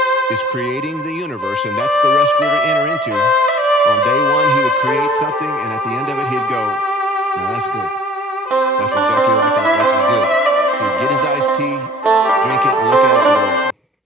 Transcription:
0.00 0.97 C5 medium
1.39 1.82 C5 medium
1.80 2.43 D5 medium
2.41 2.99 E5 medium
3.12 3.49 C5 medium
3.48 3.59 E5 medium
3.58 4.04 D5 loud
4.02 4.88 C5 medium
4.87 5.33 A4 medium
5.32 8.47 G4 medium
8.47 8.93 C4 soft
8.47 8.92 C5 medium
8.91 9.15 D5 medium
8.97 9.17 D4 medium
9.13 9.39 C4 medium
9.13 9.37 C5 medium
9.36 9.59 D5 medium
9.42 9.63 D4 medium
9.58 9.81 E5 medium
9.65 9.83 E4 medium
9.80 10.69 C4 medium
9.80 10.01 C5 medium
10.00 10.24 D5 medium
10.23 10.47 E5 medium
10.46 10.70 D5 medium
10.68 11.60 C5 medium
10.73 10.81 C4 medium
10.82 10.89 C4 soft
10.90 10.95 C4 soft
10.97 11.04 C4 soft
11.06 11.10 C4 soft
11.11 11.17 C4 soft
11.18 11.25 C4 soft
11.27 11.33 C4 soft
11.34 11.39 C4 soft
11.40 11.47 C4 soft
11.48 11.55 C4 soft
12.04 12.27 A3 medium
12.04 12.25 A4 medium
12.26 12.49 G3 medium
12.26 12.47 G4 medium
12.49 12.90 G3 medium
12.49 12.74 G4 medium
12.72 12.94 A4 medium
12.92 13.20 C4 medium
12.92 13.17 C5 medium
13.15 13.22 D5 medium
13.20 13.25 E4 medium
13.20 13.26 C5 medium
13.20 13.35 D5 medium
13.25 13.35 D4 medium
13.34 13.71 C4 medium
13.34 13.71 C5 loud

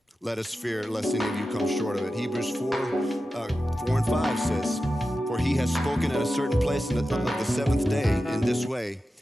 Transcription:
0.45 3.46 B3 medium
0.45 3.46 B4 medium
0.45 3.46 G#5 medium
0.45 3.46 D6 medium
0.45 closed hi-hat medium
0.83 closed hi-hat medium
1.03 1.55 G#3 medium
1.03 1.55 C#4 medium
1.03 1.55 D4 medium
1.03 1.55 F#4 medium
1.03 closed hi-hat medium
1.21 clap loud
1.21 closed hi-hat medium
1.59 2.30 G#3 medium
1.59 2.31 C#4 medium
1.59 2.31 D4 medium
1.59 2.31 F#4 loud
1.59 closed hi-hat medium
1.79 closed hi-hat medium
1.97 closed hi-hat medium
2.34 2.88 G#3 medium
2.34 2.88 C#4 medium
2.34 2.88 D4 medium
2.34 2.89 F#4 medium
2.34 closed hi-hat medium
2.55 closed hi-hat medium
2.73 clap loud
2.73 closed hi-hat medium
2.92 3.07 G#3 medium
2.92 3.07 C#4 medium
2.92 3.08 D4 medium
2.92 3.08 F#4 loud
3.11 closed hi-hat medium
3.31 closed hi-hat medium
3.49 3.73 E1 medium
3.49 6.50 F#5 medium
3.49 6.50 A5 medium
3.49 6.50 D6 medium
3.49 closed hi-hat medium
3.87 3.99 A1 medium
3.87 closed hi-hat medium
4.06 4.18 E1 medium
4.06 4.58 A3 medium
4.06 4.58 B3 medium
4.06 4.59 D4 medium
4.06 4.59 F#4 loud
4.06 closed hi-hat medium
4.25 clap loud
4.25 closed hi-hat medium
4.44 4.56 E2 medium
4.61 6.09 A3 medium
4.61 6.10 B3 medium
4.61 6.10 D4 medium
4.61 6.11 F#4 medium
4.61 closed hi-hat medium
4.83 4.94 D2 medium
4.83 closed hi-hat medium
5.00 5.13 B1 medium
5.00 closed hi-hat medium
5.38 5.84 E2 loud
5.38 closed hi-hat medium
5.59 closed hi-hat medium
5.76 clap loud
5.76 closed hi-hat medium
5.96 6.08 E2 loud
6.14 6.90 G#3 medium
6.14 6.91 C#4 medium
6.14 6.91 D4 medium
6.14 6.91 B4 loud
6.14 closed hi-hat medium
6.34 closed hi-hat medium
6.52 6.77 B1 medium
6.52 kick loud
6.52 closed hi-hat medium
6.90 7.03 D2 medium
6.90 closed hi-hat medium
7.10 7.22 B1 medium
7.10 7.23 F#3 medium
7.10 7.62 G#3 medium
7.10 7.62 C#4 medium
7.10 7.63 D4 medium
7.10 7.63 F#4 medium
7.10 closed hi-hat medium
7.28 7.41 F#3 medium
7.28 clap loud
7.28 closed hi-hat medium
7.48 7.60 B2 medium
7.66 8.38 G#3 loud
7.66 8.38 C#4 medium
7.66 8.38 D4 medium
7.66 8.39 F#4 loud
7.66 kick loud
7.66 closed hi-hat medium
7.86 7.97 G#2 medium
7.86 closed hi-hat medium
8.04 8.17 F#2 medium
8.04 8.17 E3 medium
8.04 kick loud
8.04 closed hi-hat medium
8.25 8.36 E3 medium
8.42 8.68 B2 loud
8.42 8.68 G#3 medium
8.42 8.68 C#4 medium
8.42 8.68 D4 medium
8.42 8.68 F#4 medium
8.42 closed hi-hat medium
8.63 closed hi-hat medium

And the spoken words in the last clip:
let us fear lest any of you come short of it. Hebrews 4 uh, 4 and 5 says, For he has spoken in a certain place the, of the seventh day in this way,